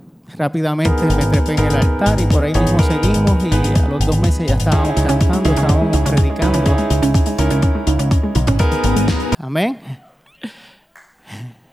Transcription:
0.85 grand piano B3 D#4 G#4 A#4, kick, closed hi-hat
0.98 closed hi-hat
1.09 picked electric bass G#1, closed hi-hat
1.21 picked electric bass G#1, closed hi-hat
1.34 kick, closed hi-hat
1.46 closed hi-hat
1.57 picked electric bass G#1, grand piano B3 D#4 G#4 A#4, closed hi-hat
1.70 picked electric bass G#1, closed hi-hat
1.82 kick, closed hi-hat
2.06 picked electric bass G#1, closed hi-hat
2.18 picked electric bass G#1, closed hi-hat
2.30 kick, closed hi-hat
2.54 picked electric bass G#1, grand piano B3 D#4 G#4 C#5, closed hi-hat
2.67 picked electric bass G#1, closed hi-hat
2.79 grand piano B3 D#4 G#4 A#4, kick, closed hi-hat
2.90 closed hi-hat
3.03 picked electric bass G#1, closed hi-hat
3.14 picked electric bass G#1, closed hi-hat
3.27 kick, closed hi-hat
3.40 closed hi-hat
3.51 picked electric bass G#1, grand piano B3 D#4 G#4 B4, closed hi-hat
3.64 picked electric bass G#1, closed hi-hat
3.75 kick, closed hi-hat
4.00 picked electric bass G#1, closed hi-hat
4.12 picked electric bass G#1, closed hi-hat
4.24 kick, closed hi-hat
4.48 picked electric bass G#1, closed hi-hat
4.60 picked electric bass G#1, closed hi-hat
4.72 synth arpeggio sound C#4, grand piano C#4 D#4 E4 G#4, kick, closed hi-hat
4.84 synth arpeggio sound G#3, closed hi-hat
4.97 picked electric bass C#2, synth arpeggio sound D#4, closed hi-hat
5.09 picked electric bass C#2, synth arpeggio sound C#4, closed hi-hat
5.21 synth arpeggio sound C#4, kick, closed hi-hat
5.33 synth arpeggio sound G#3, closed hi-hat
5.45 picked electric bass C#2, grand piano C#4 D#4 E4 G#4, synth arpeggio sound D#4, closed hi-hat
5.56 picked electric bass C#2, synth arpeggio sound C#4, closed hi-hat
5.69 synth arpeggio sound C#4, kick, closed hi-hat
5.81 synth arpeggio sound G#3
5.93 picked electric bass C#2, synth arpeggio sound D#4, closed hi-hat
6.05 picked electric bass C#2, synth arpeggio sound C#4, closed hi-hat
6.17 synth arpeggio sound C#4, kick, closed hi-hat
6.30 synth arpeggio sound G#3
6.42 picked electric bass C#2, grand piano C#4 D#4 E4 B4, synth arpeggio sound D#4, closed hi-hat
6.54 picked electric bass C#2, synth arpeggio sound C#4, closed hi-hat
6.66 synth arpeggio sound C#4, grand piano C#4 D#4 E4 G#4, kick, closed hi-hat
6.78 synth arpeggio sound G#3, closed hi-hat
6.90 picked electric bass C#2, synth arpeggio sound D#4, closed hi-hat
7.02 picked electric bass C#2, synth arpeggio sound C#4, closed hi-hat
7.14 synth arpeggio sound C#4, kick, closed hi-hat
7.26 synth arpeggio sound G#3, closed hi-hat
7.38 picked electric bass C#2, grand piano C#4 D#4 E4 A#4, synth arpeggio sound D#4, closed hi-hat
7.50 picked electric bass C#2, synth arpeggio sound C#4, closed hi-hat
7.62 synth arpeggio sound C#4, kick, closed hi-hat
7.75 synth arpeggio sound G#3
7.87 picked electric bass C#2, synth arpeggio sound D#4, closed hi-hat
7.99 picked electric bass C#2, synth arpeggio sound C#4, closed hi-hat
8.11 synth arpeggio sound C#4, kick, closed hi-hat
8.23 synth arpeggio sound G#3
8.35 picked electric bass B1, synth arpeggio sound D#4, closed hi-hat, high tom
8.47 picked electric bass G#1, synth arpeggio sound C#4, closed hi-hat, mid tom
8.59 synth arpeggio sound G#3, grand piano B3 D#4 G#4 A#4, string machine B3 G#5 A#5 D#6, kick, closed hi-hat
8.72 synth arpeggio sound D#3, closed hi-hat
8.84 picked electric bass G#1, synth arpeggio sound A#3, closed hi-hat
8.96 picked electric bass G#1, synth arpeggio sound G#3, closed hi-hat
9.08 synth arpeggio sound G#3, kick, snare, closed hi-hat
9.20 synth arpeggio sound D#3, closed hi-hat

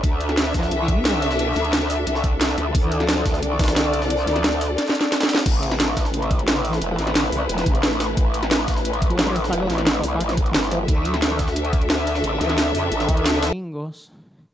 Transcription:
Already playing: string section D4
0.03 wobble bass D2, string section A4 E5, kick, closed hi-hat
0.20 closed hi-hat
0.29 snare, closed hi-hat
0.37 snare, closed hi-hat
0.46 closed hi-hat
0.54 wobble bass D2, kick, snare, closed hi-hat
0.63 snare
0.71 wobble bass C2, closed hi-hat
0.88 kick, closed hi-hat
1.05 snare, closed hi-hat
1.14 closed hi-hat
1.22 closed hi-hat, open hi-hat
1.31 snare
1.39 closed hi-hat
1.56 wobble bass D2, snare, closed hi-hat
1.65 closed hi-hat
1.73 snare, closed hi-hat
1.81 closed hi-hat
1.90 closed hi-hat, open hi-hat
2.07 wobble bass C2, closed hi-hat
2.15 snare
2.24 kick, closed hi-hat
2.41 snare, closed hi-hat
2.49 snare
2.58 wobble bass D2, snare, closed hi-hat
2.75 wobble bass D2, string section D5, kick, closed hi-hat
2.92 closed hi-hat
3.00 snare, closed hi-hat
3.09 snare, closed hi-hat
3.17 closed hi-hat
3.26 wobble bass D2, kick, snare, closed hi-hat
3.34 snare
3.42 wobble bass C2, closed hi-hat
3.59 kick, snare, closed hi-hat
3.64 snare, closed hi-hat
3.68 snare, closed hi-hat
3.76 snare, closed hi-hat
3.85 closed hi-hat
3.93 closed hi-hat, open hi-hat
4.02 snare
4.10 closed hi-hat
4.27 wobble bass D2, snare, closed hi-hat
4.36 snare, closed hi-hat
4.44 snare, closed hi-hat
4.53 closed hi-hat
4.61 snare, closed hi-hat, open hi-hat
4.78 snare, closed hi-hat
4.87 snare
4.89 snare
4.95 closed hi-hat
5.01 snare, closed hi-hat
5.12 snare, closed hi-hat
5.21 snare, closed hi-hat
5.23 snare
5.29 snare, closed hi-hat
5.35 snare
5.37 snare, closed hi-hat
5.46 wobble bass A1, string section A3 E4 B4, kick, closed hi-hat, crash
5.63 closed hi-hat
5.71 snare, closed hi-hat
5.80 snare, closed hi-hat
5.97 kick, snare, closed hi-hat
6.05 snare
6.14 closed hi-hat
6.22 closed hi-hat
6.31 kick, closed hi-hat
6.39 closed hi-hat
6.48 snare, closed hi-hat
6.56 closed hi-hat
6.65 closed hi-hat, open hi-hat
6.73 snare
6.82 wobble bass E1, closed hi-hat
6.98 wobble bass A1, snare, closed hi-hat
7.07 snare, closed hi-hat
7.15 snare, closed hi-hat
7.32 wobble bass C2, closed hi-hat, open hi-hat
7.49 wobble bass E1, closed hi-hat
7.58 snare, closed hi-hat
7.66 wobble bass A1, kick, closed hi-hat
7.75 closed hi-hat
7.83 snare, closed hi-hat
7.92 snare
8.00 snare, closed hi-hat
8.17 wobble bass A1, kick, closed hi-hat
8.34 closed hi-hat
8.43 snare, closed hi-hat
8.51 snare, closed hi-hat
8.68 kick, snare, closed hi-hat
8.77 snare
8.85 closed hi-hat
8.93 closed hi-hat
9.02 kick, closed hi-hat
9.10 closed hi-hat
9.19 snare, closed hi-hat
9.27 closed hi-hat
9.36 closed hi-hat, open hi-hat
9.44 snare
9.53 wobble bass E1, closed hi-hat
9.70 wobble bass A1, snare, closed hi-hat
9.78 snare, closed hi-hat
9.87 snare, closed hi-hat
10.03 wobble bass C2, closed hi-hat, open hi-hat
10.20 wobble bass A1, closed hi-hat
10.29 snare, closed hi-hat
10.37 kick, closed hi-hat
10.46 closed hi-hat
10.54 wobble bass G1, snare, closed hi-hat
10.63 snare
10.71 snare, closed hi-hat
10.88 wobble bass D2, string section D4 A4 E5, kick, closed hi-hat
11.05 closed hi-hat
11.14 snare, closed hi-hat
11.22 snare, closed hi-hat
11.39 kick, snare, closed hi-hat
11.48 snare
11.56 closed hi-hat
11.65 closed hi-hat
11.73 kick, closed hi-hat
11.81 closed hi-hat
11.90 snare, closed hi-hat
11.98 closed hi-hat
12.07 closed hi-hat, open hi-hat
12.15 snare
12.24 wobble bass A1, closed hi-hat
12.41 wobble bass D2, snare, closed hi-hat
12.49 snare, closed hi-hat
12.58 snare, closed hi-hat
12.75 wobble bass F2, closed hi-hat, open hi-hat
12.92 wobble bass A1, closed hi-hat
13.00 snare, closed hi-hat
13.09 wobble bass D2, kick, closed hi-hat
13.17 closed hi-hat
13.26 snare, closed hi-hat
13.34 snare
13.43 snare, closed hi-hat

